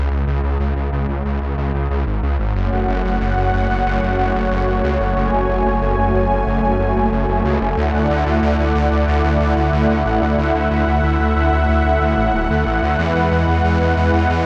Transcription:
0.11 0.25 C#2 medium
0.27 0.41 C#2 medium
0.44 0.58 C#2 medium
0.60 0.74 C#2 loud
0.76 0.90 C#2 medium
0.92 1.07 C#2 medium
1.09 1.23 C#2 medium
1.25 1.39 C#2 loud
1.42 1.56 C#2 medium
1.58 1.72 C#2 medium
1.74 1.88 C#2 medium
1.90 2.05 C#2 loud
2.07 2.21 G#1 medium
2.23 2.37 C#2 medium
2.39 2.53 G#1 medium
2.55 2.70 F#1 loud
2.55 12.95 A3 medium
2.55 7.73 F#4 medium
2.55 7.73 C#5 medium
2.55 5.14 F#5 medium
2.72 2.86 F#1 medium
2.88 3.02 F#1 loud
3.05 3.19 F#1 medium
3.21 3.35 F#1 loud
3.37 3.51 F#1 medium
3.53 3.68 F#1 loud
3.70 3.84 F#1 medium
3.86 4.00 F#1 loud
4.02 4.16 F#1 medium
4.19 4.33 F#1 medium
4.35 4.49 F#1 medium
4.51 4.65 F#1 loud
4.68 4.82 F#1 medium
4.84 4.98 C#2 medium
5.00 5.14 F#1 medium
5.16 5.31 F#1 loud
5.16 7.75 G#5 medium
5.33 5.47 F#1 medium
5.49 5.63 F#1 medium
5.65 5.79 F#1 medium
5.82 5.96 F#1 loud
5.98 6.12 F#1 medium
6.14 6.29 F#1 medium
6.31 6.45 F#1 medium
6.47 6.61 F#1 loud
6.63 6.77 F#1 medium
6.80 6.94 F#1 medium
6.96 7.10 F#1 medium
7.12 7.26 F#1 loud
7.29 7.43 F#1 medium
7.45 7.59 C#2 medium
7.61 7.75 F#1 medium
7.77 7.92 D2 loud
7.77 12.95 E4 medium
7.77 10.36 D5 medium
7.77 14.45 F#5 medium
7.94 8.08 D2 medium
8.10 8.24 D2 medium
8.26 8.40 D2 medium
8.43 8.57 D2 loud
8.59 8.73 D2 medium
8.75 8.89 D2 loud
8.91 9.06 D2 medium
9.08 9.22 D2 loud
9.24 9.38 D2 medium
9.40 9.54 D2 medium
9.57 9.71 D2 medium
9.73 9.87 D2 loud
9.89 10.03 D2 medium
10.06 10.20 A1 medium
10.22 10.36 D2 medium
10.38 10.52 D2 loud
10.38 12.96 E5 medium
10.54 10.69 D2 medium
10.71 10.85 D2 medium
10.87 11.01 D2 medium
11.03 11.18 D2 loud
11.20 11.34 D2 medium
11.36 11.50 D2 medium
11.52 11.67 D2 medium
11.69 11.83 D2 loud
11.85 11.99 D2 medium
12.01 12.15 D2 medium
12.17 12.32 A1 medium
12.34 12.48 D1 loud
12.50 12.64 D2 medium
12.66 12.81 A1 medium
12.83 12.97 D2 medium
12.99 13.13 E2 loud
12.99 14.45 G#3 medium
12.99 14.45 E4 medium
12.99 14.45 B4 medium
13.15 13.29 E2 medium
13.31 13.46 E2 loud
13.48 13.62 E2 medium
13.64 13.78 E2 loud
13.81 13.95 E2 medium
13.97 14.11 E2 loud
14.13 14.27 E2 medium
14.30 14.44 E2 loud

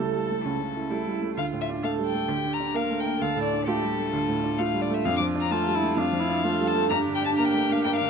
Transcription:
0.00 0.42 C#2 soft
0.00 0.61 C#3 soft
0.00 0.33 G3 medium
0.00 0.23 A3 soft
0.00 0.77 E4 soft
0.00 0.45 A4 medium
0.00 1.12 A4 medium
0.15 0.30 G3 soft
0.30 0.54 A3 soft
0.44 1.35 C#2 soft
0.44 0.92 C#4 soft
0.61 0.85 C#3 soft
0.77 1.00 E4 soft
0.90 1.25 G3 soft
0.90 1.16 A3 soft
0.90 1.36 E4 medium
1.07 1.22 G3 soft
1.22 1.37 A3 soft
1.36 2.27 D2 soft
1.36 1.84 F4 medium
1.36 1.46 F5 medium
1.53 1.78 A2 soft
1.61 1.69 E5 medium
1.69 1.93 D4 soft
1.83 2.08 A3 soft
1.83 2.18 A3 medium
1.83 2.30 A4 medium
1.83 1.92 F5 medium
1.99 2.14 G3 soft
2.07 2.55 G5 medium
2.14 2.29 A3 soft
2.28 3.18 D2 medium
2.28 2.76 G4 medium
2.44 2.69 D3 soft
2.54 2.78 A#5 medium
2.60 2.85 D4 soft
2.74 2.99 A#3 soft
2.74 3.09 A#3 medium
2.74 3.20 A#4 medium
2.74 3.02 F5 medium
2.90 3.06 A3 soft
3.00 3.23 G5 medium
3.06 3.22 A#3 soft
3.21 4.10 D2 medium
3.21 3.65 A4 medium
3.21 3.43 F5 medium
3.36 3.61 A2 soft
3.44 3.67 D5 medium
3.52 3.76 D4 soft
3.66 3.92 A3 soft
3.66 4.02 F4 medium
3.66 4.12 G4 medium
3.66 4.60 A4 medium
3.83 3.98 G3 soft
3.98 4.23 A3 soft
4.13 5.03 D2 medium
4.13 6.40 F4 medium
4.29 4.53 A2 soft
4.44 4.69 D4 soft
4.58 4.84 A3 soft
4.58 4.94 F4 medium
4.58 4.83 F5 medium
4.74 4.90 G3 soft
4.82 4.96 D5 medium
4.90 5.05 A3 soft
4.94 5.07 E5 medium
5.05 5.95 F2 medium
5.05 5.53 D4 medium
5.05 5.17 F5 loud
5.17 5.45 F3 soft
5.17 5.25 D6 medium
5.35 5.61 D4 medium
5.40 5.53 A#5 medium
5.51 5.76 A3 medium
5.51 5.77 F4 medium
5.51 5.97 A5 medium
5.67 5.83 G3 soft
5.75 5.99 E4 medium
5.83 6.07 A3 soft
5.97 6.87 F2 medium
5.97 6.22 D4 medium
5.97 6.69 F5 medium
6.13 6.38 F3 soft
6.20 6.45 E4 medium
6.29 6.53 D4 soft
6.44 6.69 A3 soft
6.44 6.90 F4 medium
6.44 6.93 A4 medium
6.60 6.75 G3 soft
6.68 6.89 A5 medium
6.75 6.91 A3 medium
6.90 7.82 G2 medium
6.90 7.37 D4 medium
6.90 7.86 G4 medium
6.90 6.98 A#5 medium
7.07 7.32 D3 soft
7.15 7.25 G5 medium
7.23 7.48 D4 soft
7.23 7.30 A5 medium
7.37 7.63 A#3 medium
7.37 8.10 D4 medium
7.37 7.48 A#5 medium
7.48 7.74 G5 medium
7.54 7.70 A3 soft
7.70 7.95 A#3 soft
7.70 7.84 F5 medium
7.84 8.10 G2 medium
7.84 8.10 A#4 medium
7.84 7.96 G5 loud
7.97 8.10 F5 medium
8.01 8.10 D3 medium

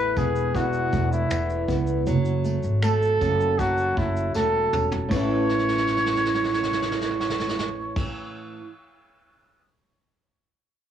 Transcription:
0.00 0.13 A1 medium
0.00 0.54 E2 medium
0.00 1.31 E3 medium
0.00 0.93 A3 medium
0.00 0.19 B4 loud
0.17 0.89 E1 medium
0.17 1.67 B3 medium
0.17 0.57 G#4 medium
0.17 kick medium
0.17 tambourine soft
0.36 shaker medium
0.55 2.15 E2 medium
0.55 1.12 F#4 medium
0.55 kick medium
0.55 tambourine soft
0.55 shaker medium
0.73 shaker soft
0.92 1.28 E1 medium
0.92 2.44 A3 medium
0.92 kick medium
0.92 tambourine soft
0.92 shaker soft
1.12 1.65 E4 medium
1.12 shaker soft
1.31 1.66 E1 medium
1.31 2.07 E3 medium
1.31 finger snap loud
1.31 tambourine medium
1.31 shaker medium
1.50 shaker soft
1.69 2.08 C#2 medium
1.69 2.14 B3 medium
1.69 kick medium
1.69 tambourine soft
1.69 shaker soft
1.87 shaker medium
2.07 2.60 F#1 medium
2.07 3.57 F#3 medium
2.07 tambourine soft
2.07 shaker medium
2.25 shaker soft
2.44 2.82 A3 medium
2.44 tambourine medium
2.44 shaker soft
2.63 3.17 G#1 medium
2.63 shaker medium
2.82 3.96 A3 medium
2.82 3.60 A4 loud
2.82 finger snap loud
2.82 tambourine medium
2.82 shaker medium
3.02 shaker soft
3.21 3.93 F#1 medium
3.21 4.73 C#4 medium
3.21 kick medium
3.21 tambourine soft
3.21 shaker soft
3.40 shaker soft
3.59 5.11 F#3 medium
3.59 3.99 F#4 medium
3.59 kick medium
3.59 tambourine soft
3.59 shaker medium
3.77 shaker soft
3.97 4.32 F#1 medium
3.97 4.35 A3 medium
3.97 4.35 E4 medium
3.97 kick medium
4.16 shaker soft
4.34 4.70 E1 medium
4.34 5.13 A3 medium
4.34 4.88 A4 medium
4.34 snare soft
4.34 tambourine medium
4.73 5.08 E1 medium
4.73 5.14 C#4 soft
4.73 mid tom medium
4.73 tambourine soft
4.92 floor tom medium
5.09 8.07 A1 medium
5.09 8.59 A2 medium
5.09 8.61 E3 medium
5.09 8.08 C#5 medium
5.09 kick loud
5.09 crash medium
5.09 tambourine medium
5.13 8.63 A3 medium
5.13 8.64 C#4 medium
5.13 8.64 E4 medium
5.49 snare soft
5.59 snare soft
5.68 snare soft
5.78 snare soft
5.87 snare medium
5.97 snare medium
6.06 snare medium
6.16 snare medium
6.25 snare medium
6.35 snare medium
6.44 snare medium
6.54 snare medium
6.63 snare medium
6.73 snare medium
6.82 snare medium
6.92 snare medium
7.01 snare medium
7.10 snare medium
7.20 snare medium
7.30 snare medium
7.39 snare medium
7.49 snare medium
7.58 snare medium
7.96 kick loud
7.96 crash loud

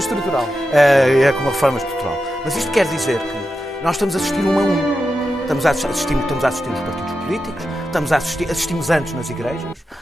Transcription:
0.00 0.97 A2 medium
0.00 0.97 C4 medium
0.00 0.94 E4 soft
0.00 0.15 A4 loud
0.00 0.97 A4 soft
0.00 0.91 C5 medium
0.00 0.95 C5 medium
0.00 0.16 A5 medium
0.13 0.56 F4 loud
0.13 0.54 F5 medium
0.54 0.97 E4 medium
0.54 0.98 E5 medium
0.93 2.51 G2 medium
0.93 2.51 B3 soft
0.93 2.51 E4 medium
0.93 1.74 G4 loud
0.93 4.13 B4 medium
0.93 2.52 B4 soft
0.93 1.35 B4 medium
0.93 1.78 G5 medium
1.35 2.58 B4 medium
1.75 2.57 F4 medium
1.75 2.56 F5 medium
2.55 4.13 G2 medium
2.55 4.13 B3 medium
2.55 4.13 E4 medium
2.55 3.77 E4 loud
2.55 2.99 A4 medium
2.55 4.14 B4 medium
2.55 3.76 E5 medium
2.97 3.36 G4 medium
3.37 4.19 G4 medium
4.16 5.79 F2 medium
4.16 5.80 D4 soft
4.16 5.01 D4 loud
4.16 5.80 F4 medium
4.16 5.80 A4 medium
4.16 4.56 A4 medium
4.16 5.01 D5 medium
4.16 5.80 D5 medium
4.57 5.85 B4 medium
4.99 5.43 B3 loud
4.99 5.43 B4 medium
5.41 5.84 C4 medium
5.41 5.86 C5 medium
5.82 6.67 F2 medium
5.82 6.28 D4 medium
5.82 6.68 D#4 soft
5.82 6.68 F4 soft
5.82 6.72 A4 medium
5.82 6.68 C5 medium
5.82 6.29 D5 medium
5.82 6.69 D#5 medium
6.27 6.73 C4 medium
6.27 6.73 C5 medium
6.69 7.57 F2 medium
6.69 7.60 A3 medium
6.69 7.57 D#4 medium
6.69 7.57 F4 soft
6.69 7.17 F4 medium
6.69 7.60 A4 medium
6.69 7.58 C5 medium
6.69 7.59 D#5 medium
7.16 7.64 D4 medium
7.60 9.37 E2 soft
7.60 9.73 E3 medium
7.60 9.38 E4 soft
7.60 9.73 E4 medium
7.60 8.43 E4 medium
7.60 9.38 A4 soft
7.60 8.53 C5 medium
7.60 9.38 C5 soft
8.51 9.38 E4 medium
8.51 9.43 A4 soft
9.40 9.73 E2 soft
9.40 9.73 E4 soft
9.40 9.73 G#4 soft
9.40 9.73 G#4 medium
9.40 9.73 B4 soft

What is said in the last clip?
estrutural. É, é como uma reforma estrutural. Mas isto quer dizer que nós estamos a assistir um a um. Estamos a, assistir, estamos a assistir nos partidos políticos, estamos a assistir, assistimos antes nas igrejas,